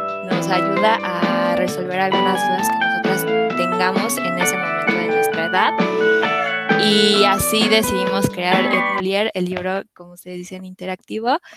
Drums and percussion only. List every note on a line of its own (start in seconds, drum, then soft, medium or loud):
0.08 closed hi-hat medium
0.31 snare loud
0.31 closed hi-hat medium
0.54 closed hi-hat medium
0.77 kick loud
0.77 closed hi-hat medium
1.00 closed hi-hat medium
1.22 snare loud
1.22 closed hi-hat medium
1.45 closed hi-hat medium
1.68 kick loud
1.68 closed hi-hat medium
1.91 closed hi-hat medium
2.13 snare loud
2.13 closed hi-hat medium
2.36 closed hi-hat medium
2.59 kick loud
2.59 closed hi-hat medium
2.82 closed hi-hat medium
3.05 snare loud
3.05 closed hi-hat medium
3.27 closed hi-hat medium
3.50 kick loud
3.50 closed hi-hat medium
3.73 closed hi-hat medium
3.96 snare loud
3.96 closed hi-hat medium
4.19 closed hi-hat medium
4.42 kick loud
4.42 closed hi-hat medium
4.65 closed hi-hat medium
4.88 snare loud
4.88 closed hi-hat medium
5.11 closed hi-hat medium
5.34 kick loud
5.34 closed hi-hat medium
5.56 closed hi-hat medium
5.80 snare loud
5.80 closed hi-hat medium
6.02 closed hi-hat medium
6.25 kick loud
6.25 closed hi-hat medium
6.47 closed hi-hat medium
6.70 snare loud
6.70 closed hi-hat medium
6.93 closed hi-hat medium
7.16 kick loud
7.16 closed hi-hat medium
7.39 closed hi-hat medium
7.61 snare loud
7.61 closed hi-hat medium
7.84 closed hi-hat medium
8.07 kick loud
8.07 closed hi-hat medium
8.30 closed hi-hat medium
8.53 snare loud
8.53 closed hi-hat medium
8.76 closed hi-hat medium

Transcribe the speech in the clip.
nos ayuda a resolver algunas dudas que nosotras tengamos en ese momento de nuestra edad. Y así decidimos crear Ed Molière, el libro, como ustedes dicen, interactivo,